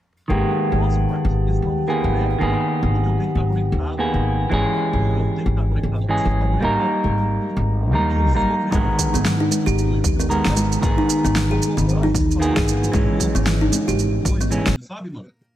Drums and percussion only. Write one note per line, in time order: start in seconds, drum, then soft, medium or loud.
8.72 kick loud
8.72 shaker soft
8.99 kick medium
8.99 shaker medium
9.15 shaker soft
9.25 snare medium
9.25 shaker soft
9.52 shaker medium
9.67 shaker soft
9.78 shaker soft
10.04 kick medium
10.04 shaker medium
10.20 shaker soft
10.31 shaker soft
10.45 snare medium
10.57 shaker medium
10.72 shaker soft
10.83 kick loud
10.83 shaker soft
11.10 shaker medium
11.25 shaker soft
11.36 snare medium
11.36 shaker soft
11.62 shaker medium
11.78 shaker soft
11.89 shaker soft
12.15 kick medium
12.15 shaker medium
12.31 shaker soft
12.42 shaker soft
12.56 kick medium
12.56 snare medium
12.68 shaker medium
12.84 shaker soft
12.94 kick loud
12.94 shaker soft
13.20 kick medium
13.20 shaker medium
13.36 shaker soft
13.46 snare medium
13.46 shaker soft
13.73 shaker medium
13.88 shaker soft
13.99 shaker soft
14.25 kick medium
14.25 shaker medium
14.41 shaker soft
14.52 shaker soft
14.66 snare medium